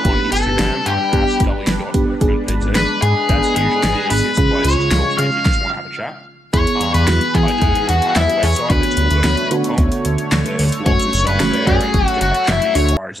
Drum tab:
HH |x-x-x-x-x-x-x-x-|x-x-x-x-x-x-x-o-|x-x-x-x---------|xxxxxxxxxxxxxxox|
CP |----------------|----------------|----------------|------------x---|
SD |----o-------o---|----o-------o---|----o---o-------|----o-------o---|
BD |o-------o-o---o-|o-------o-------|o-------o-------|o-----o-o-------|

HH |xxxxxxxxxxxxxxox|xxxxxxxxxxxxxxox|
CP |------------x---|------------x---|
SD |----o-------o---|----o-------o---|
BD |o-------o-------|o-----o-o-------|